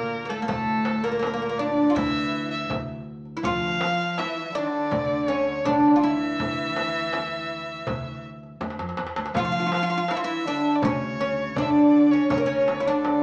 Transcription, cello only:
Already playing: A#2
0.30 A2
0.42 A#2
0.48 A2
1.03 A#2
1.96 E3
3.44 F3
4.18 E3
4.54 D3
5.65 D3
6.01 E3
9.35 F3
10.02 F3
10.08 E3
10.45 D3
10.82 C#3
11.19 C#3
11.57 D3
12.11 C#3
12.30 C#3
12.45 C#3
12.85 D3

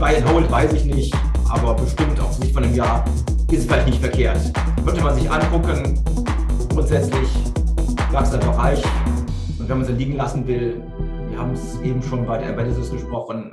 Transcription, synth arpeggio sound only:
0.06 D#3
0.17 B3
0.28 D#3
0.38 D#3
0.49 B3
0.60 B2
0.71 D#3
0.92 D#3
1.03 B3
1.13 D#3
1.24 D#3
1.35 B3
1.46 B2
1.56 D#3
1.78 D#3
1.88 D#3
1.99 D#4
2.10 D#3
2.21 D#3
2.31 D#3
2.42 E3
2.63 E3
2.74 B3
2.85 E3
2.96 E3
3.06 B3
3.17 B2
3.28 E3
3.49 E3
3.60 B3
3.70 E3
3.81 E3
3.92 B3
4.02 B2
4.13 E3
4.35 E3
4.45 B3
4.56 E3
4.67 E3
4.78 B3
4.88 B2
4.99 E3
5.21 E3
5.31 B3
5.42 E3
5.53 E3
5.64 B3
5.74 B2
5.85 E3
6.06 E3
6.17 B3
6.28 E3
6.38 E3
6.49 B3
6.60 B2
6.70 E3
6.92 E3
7.03 B3
7.13 E3
7.24 E3
7.35 B3
7.45 B2
7.56 E3
7.78 E3
7.88 B3
7.99 E3
8.10 E3
8.20 B3
8.31 B2
8.42 E3
8.63 E3
8.74 B3
8.85 E3
8.95 E3
9.06 B3
9.17 B2
9.28 E3
9.49 E3
9.60 B3
9.71 E3
9.81 E3
9.92 B3
10.03 B2
10.13 E3
10.35 E3
10.46 B3
10.56 E3
10.67 E3
10.78 B3
10.88 B2
10.99 E3
11.21 E3
11.31 B3
11.42 E3
11.53 E3
11.63 B3
11.74 B2
11.85 E3
12.06 E3
12.17 B3
12.28 E3
12.38 E3
12.49 B3
12.60 B2
12.70 D#3
12.92 D#3
13.03 B3

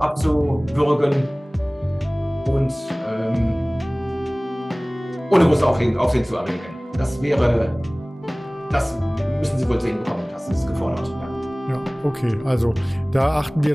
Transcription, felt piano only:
Already playing: E3 G3 D4 F#4
0.16 D3 G3
0.22 B3 E4
3.32 C3 G3
3.37 B3 E4
6.92 C3 G3 B3 G4
7.34 D3 G3
7.39 B3 E4
10.46 C3 G3
10.51 B3 D4
10.60 E4
13.62 B2 C3 G3

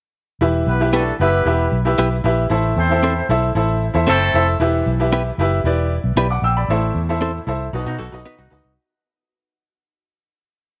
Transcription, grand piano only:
0.41 E3 E4 G4 B4 E5
0.80 E4 G4 B4 E5
1.20 E4 G4 B4 E5
1.45 E4 G4 B4 E5
1.85 E4 G4 B4 E5
2.24 E4 G4 B4 E5
2.50 A2 E4 A4 C5 E5
2.90 E4 A4 C5 E5
3.29 E4 A4 C5 E5
3.55 E4 A4 C5 E5
3.94 E4 A4 C5 E5
4.34 E4 A4 C5 E5
4.60 E3 E4 G4 B4 E5
5.00 E4 G4 B4 E5
5.39 E4 G4 B4 E5
5.65 E4 G4 B4 D5
6.17 D5 B5
6.30 F#5 D6
6.44 G5 E6
6.57 D5 B5
6.70 A2 E4 A4 C5 E5
7.09 E4 A4 C5 E5
7.47 E4 A4 C5 E5
7.73 B2 D#4 F#4 B4 D#5
8.12 D#4 F#4 B4 D#5
8.50 D#4 F#4 B4 D#5

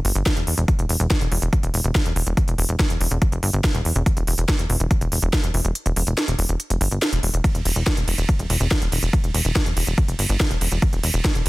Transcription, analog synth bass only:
0.05 G1
0.15 G1
0.36 E1
0.47 E1
0.58 E1
0.79 E1
0.89 E1
1.00 E1
1.21 E1
1.32 E1
1.42 E1
1.63 E1
1.74 E1
1.84 E1
2.06 E1
2.16 E1
2.27 E1
2.48 E1
2.58 E1
2.69 E1
2.90 E1
3.01 E1
3.11 E1
3.32 F1
3.43 G1
3.53 G1
3.75 E1
3.85 E1
3.96 E1
4.17 E1
4.27 E1
4.38 E1
4.59 E1
4.70 E1
4.80 E1
5.01 E1
5.12 E1
5.22 E1
5.44 E1
5.54 E1
5.65 E1
5.86 E1
5.96 E1
6.07 E1
6.28 E1
6.39 E1
6.49 E1
6.70 F1
6.81 G1
6.91 G1
7.13 E1
7.23 E1
7.34 E1
7.55 E1
7.65 E1
7.76 E1
7.97 E1
8.08 E1
8.18 E1
8.39 E1
8.50 E1
8.60 E1
8.82 E1
8.92 E1
9.03 E1
9.24 E1
9.34 E1
9.45 E1
9.66 E1
9.77 E1
9.87 E1
10.08 F1
10.19 G1
10.29 G1
10.51 E1
10.61 E1
10.72 E1
10.93 E1
11.03 E1
11.14 E1
11.35 E1

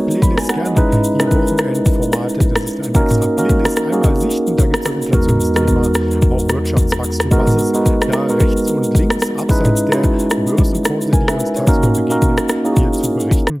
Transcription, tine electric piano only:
Already playing: G#3 A#3 B3 D#4 F#4 G#4 A#4 C#5
0.22 B5
0.38 G#5
0.49 F#5
0.66 D#5
0.76 G#3 C#4 D#4 E4 B4
1.19 G#3 C#4 D#4 E4 A#4
1.27 B4
2.94 A#3 C#4 D#4 F#4 A#4
3.37 A#3 C#4 D#4 F#4 A#4
3.92 A#3 C#4 D#4 F#4 G#4
5.12 E2 G#3 B3 D#4 F#4 A#4
5.55 E2 G#3 B3 D#4 F#4 A#4
7.31 G#3 B3 D#4 F#4 A#4
7.74 G#3 B3 D#4 F#4 B4
8.29 G#3 B3 D#4 F#4 A#4
9.49 G#3 C#4 D#4 E4 B4
9.92 G#3 C#4 D#4 E4 F#4
11.13 A#4 G#5
11.29 B4 E5
11.56 C#5
11.67 A#3 C#4 D#4 F#4 A#4
12.10 A#3 C#4 D#4 F#4 A#4
12.65 A#3 C#4 D#4 E4 G#4
12.72 F#4

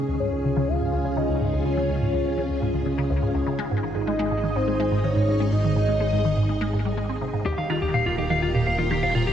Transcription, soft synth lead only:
0.20 C#5
0.68 F5
1.17 D#5
1.65 C#5
4.08 D#5
4.56 C5
5.04 C#5
5.52 D#5

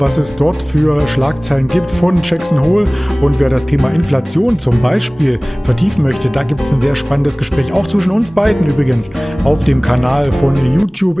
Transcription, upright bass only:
0.06 C2
0.29 C2
0.76 B1
0.99 A#1
1.92 F2
2.15 F2
2.62 A#1
2.86 C2
3.79 G2
4.02 G2
4.48 C2
4.72 B1
5.65 A#1
5.88 F2
6.35 A#1
6.58 A1
7.51 E2
7.74 E2
8.21 A1
8.45 G1
9.38 F#1
9.62 C#2
10.08 F#1
10.31 F1

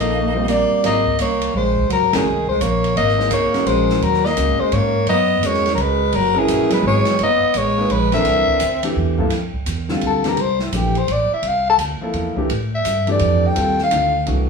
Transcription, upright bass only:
Already playing: A#1
0.70 muted upright bass stroke
0.83 G#1
1.19 C2
1.54 A#1
1.89 C#2
2.01 G#1
2.13 F#1
2.25 C2
2.60 A#1
2.96 G#1
3.30 C2
3.53 muted upright bass stroke
3.66 A#1
4.01 D#2
4.37 C#2
4.48 G#1
4.60 F#1
4.72 G#2
5.06 F#2
5.41 E2
5.76 C#2
6.13 F#1
6.48 A#1
6.70 muted upright bass stroke
6.83 G#1
7.19 F#1
7.42 muted upright bass stroke
7.54 A1
7.90 A#1
8.24 C2
8.61 D2
8.96 E2
9.31 F2
9.53 muted upright bass stroke
9.66 E2
10.02 D2
10.37 C2
10.72 A#1
11.07 A1
11.30 muted upright bass stroke
11.42 C2
11.78 D2
12.00 muted upright bass stroke
12.13 E2
12.36 muted upright bass stroke
12.50 A2
12.85 G2
13.20 F2
13.57 D#2
13.92 D2
14.28 C2

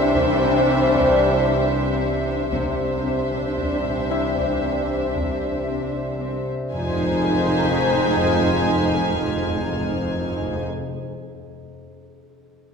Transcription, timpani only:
6.74 F2
6.81 F2
6.89 F2
6.96 F2
7.04 F2
7.11 F2
7.19 F2
7.26 F2
7.34 F2
7.41 F2
7.48 F2
7.56 F2
7.63 F2
7.71 F2
7.79 F2
7.86 F2
7.93 F2
8.01 F2
8.09 F2
8.16 F2
8.23 F2
8.31 F2
8.39 F2
8.46 F2
8.54 F2
8.61 F2
8.68 F2
8.75 F2
8.83 F2
8.90 F2
8.97 F2
9.05 F2
9.13 F2
9.20 F2
9.27 F2
9.35 F2
9.42 F2
9.50 F2
9.57 F2
9.65 F2
9.72 F2
9.80 F2
9.87 F2
9.95 F2
10.02 F2
10.10 F2
10.17 F2
10.24 F2
10.32 F2
10.40 F2
10.47 F2
10.55 F2

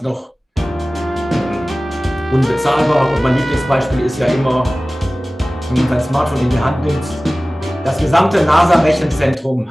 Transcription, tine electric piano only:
0.57 D#2
1.16 D2
1.31 C2
1.68 D2
2.05 D#2
2.42 C2
2.79 A#1
3.17 A#1
3.53 B1
4.13 C2
4.28 B1
4.65 D#2
5.02 F#2
5.40 D#2
6.13 D#2
6.50 E2
7.10 D2
7.24 E2
7.62 F#2
7.99 G2
8.36 E2
8.73 D2
9.11 F#2

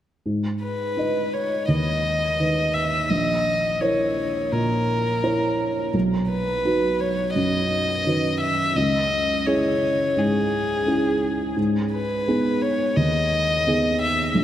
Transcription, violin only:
0.62 B4
1.33 C#5
1.70 D#5
2.73 E5
3.10 D#5
3.80 C#5
4.52 A#4
6.30 B4
7.01 C#5
7.35 D#5
8.41 E5
8.76 D#5
9.46 C#5
10.18 G#4
11.93 B4
12.62 C#5
12.96 D#5
14.02 E5

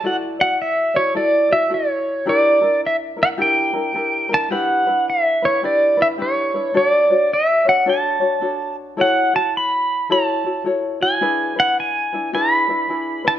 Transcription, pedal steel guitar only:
0.07 F#5
0.41 F#5
0.62 E5
0.96 C#5
1.17 D5
1.53 E5
1.74 C#5
2.29 D5
2.86 E5
3.23 F#5
3.42 G5
4.34 A5
4.52 F#5
5.10 E5
5.45 C#5
5.65 D5
6.02 E5
6.22 C#5
6.77 C#5
6.88 D5
7.33 E5
7.69 F#5
7.89 A5
9.01 F#5
9.36 A5
9.57 B5
10.12 A5
11.03 G#5
11.60 F#5
11.80 G#5
12.35 B5
13.28 A5

